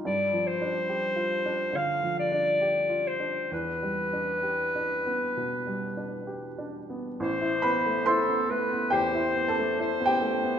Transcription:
<<
  \new Staff \with { instrumentName = "Clarinet" } { \time 4/4 \key a \minor \tempo 4 = 69 d''8 c''4. f''8 d''4 c''8 | b'2.~ b'8 r8 | c''4 a'8 b'8 c''4 c''4 | }
  \new Staff \with { instrumentName = "Grand piano" } { \time 4/4 \key a \minor r1 | r1 | r8 <b' b''>8 <c'' c'''>4 \tuplet 3/2 { <g' g''>4 <a' a''>8~ <a' a''>8 <g' g''>4 } | }
  \new Staff \with { instrumentName = "Grand piano" } { \time 4/4 \key a \minor \tuplet 3/2 { g,8 f8 d'8 g'8 f'8 d'8 d8 f8 d'8 g'8 f'8 d'8 } | \tuplet 3/2 { e,8 g8 d'8 g'8 d'8 b8 b,8 g8 d'8 g'8 d'8 b8 } | a,,16 e'16 b16 a16 e'16 b16 a16 b16 e,16 e'16 b16 a16 e'16 b16 a16 b16 | }
>>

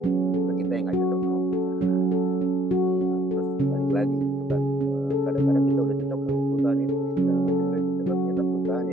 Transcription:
<<
  \new Staff \with { instrumentName = "Handpan" } { \time 6/8 \key fis \minor \tempo 4. = 67 cis'8 a'8 cis'8 fis'8 cis'8 a'8 | cis'8 a'8 cis'8 fis'8 cis'8 a'8 | cis'8 gis'8 cis'8 gis'8 cis'8 a'8 | cis'8 gis'8 cis'8 gis'8 cis'8 a'8 |
cis'8 a'8 cis'8 fis'8 cis'8 a'8 | }
  \new Staff \with { instrumentName = "Handpan" } { \clef bass \time 6/8 \key fis \minor fis4. fis4. | fis4. fis4. | cis4. cis4. | cis4. cis4. |
fis4. fis4. | }
>>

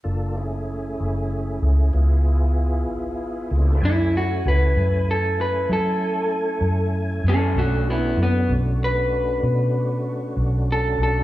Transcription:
<<
  \new Staff \with { instrumentName = "Clean electric guitar" } { \time 12/8 \key fis \minor \tempo 4. = 64 r1. | e'8 fis'8 b'4 a'8 b'8 a'2 r8 <cis' a'>8 | <a fis'>8 <b e'>8 b8 r8 b'2. a'8 a'8 | }
  \new Staff \with { instrumentName = "Tonewheel organ" } { \time 12/8 \key fis \minor << { r1. | <a b bis d' e' eis' g' a' b' bis' d''>8 r1 r4. | r1. | } \\ { <ais d' eis' a'>8 <a cis' e' gis'>2~ <a cis' e' gis'>8 <b e' eis' gis'>2. | <a cis' e' gis''>1. | <a cis' d' fis'>1. | } >> }
  \new Staff \with { instrumentName = "Fingered electric bass" } { \clef bass \time 12/8 \key fis \minor fis,,4. fis,,4 cis,8 cis,4. gis,,4 cis,8 | fis,4 cis,8 fis,4. fis4. fis,4 fis,8 | b,,4 fis,8 b,,4. b,4. b,,4 b,,8 | }
>>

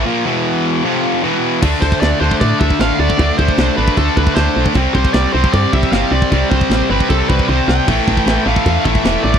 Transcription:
<<
  \new Staff \with { instrumentName = "Lead electric guitar" } { \time 4/4 \key d \dorian \tempo 4 = 153 r1 | r8 c''8 d''8 c''8 d''8 e''8 f''8 d''8~ | d''8 c''4 b'8 a'8 b'8 c''8. r16 | r8 c''8 d''8 c''8 d''8 e''8 f''8 d''8~ |
d''8 c''4 b'8 a'8 b'8 c''8 g''8~ | g''4. f''4 e''4 d''8 | }
  \new Staff \with { instrumentName = "Distorted electric guitar" } { \clef bass \time 4/4 \key d \dorian <ais, f ais>8 <e, b, e>4. <f, c f>4 <e, b, e>4 | <d a d'>4. <d a d'>4. <d a d'>4 | <d a d'>4. <d a d'>4. <d a d'>4 | <c g c'>4. <c g c'>4. <c g c'>4 |
<c g c'>4. <c g c'>4. <c g c'>4 | <a, e a>4. <a, e a>4. <a, e a>4 | }
  \new Staff \with { instrumentName = "Distorted electric guitar" } { \clef bass \time 4/4 \key d \dorian <ais, f ais>8 <e, b, e>4. <f, c f>4 <e, b, e>4 | <d a d'>4. <d a d'>2~ <d a d'>8 | <d a d'>4. <d a d'>2~ <d a d'>8 | <c g c'>4. <c g c'>2~ <c g c'>8 |
<c g c'>4. <c g c'>2~ <c g c'>8 | <a, e a>4. <a, e a>2~ <a, e a>8 | }
  \new Staff \with { instrumentName = "FM bass" } { \clef bass \time 4/4 \key d \dorian r1 | d,8 d,8 d,8 d,8 a,8 d,8 a,,8 d,8 | d,8 d,8 c,8 a,,8 d,8 d,8 d,8 b,,8 | c,8 c,8 c,8 c,8 g,8 c,8 g,,8 c,8 |
c,8 c,8 a,,8 g,,8 c,8 c,8 c,8 c,8 | a,,8 a,,8 a,,8 a,,8 e,8 a,,8 e,,8 a,,8 | }
  \new DrumStaff \with { instrumentName = "Drums" } \drummode { \time 4/4 r4 r4 r4 r4 | <cymc bd>8 bd16 bd16 <cymc sn>8. bd16 <cymc bd>8 bd16 bd16 <cymc sn>8. bd16 | <cymc bd>8 bd16 bd16 <cymc sn>8. bd16 <cymc bd>8 bd16 bd16 <cymc sn>8. bd16 | <cymc bd>8 bd16 bd16 <cymc sn>8. bd16 <cymc bd>8 bd16 bd16 <cymc sn>8. bd16 |
<cymc bd>8 bd16 bd16 <cymc sn>8. bd16 <cymc bd>8 bd16 bd16 tommh8 sn8 | <cymc bd>8 bd16 bd16 <cymc sn>8. bd16 <cymc bd>8 bd16 bd16 <cymc sn>8. bd16 | }
>>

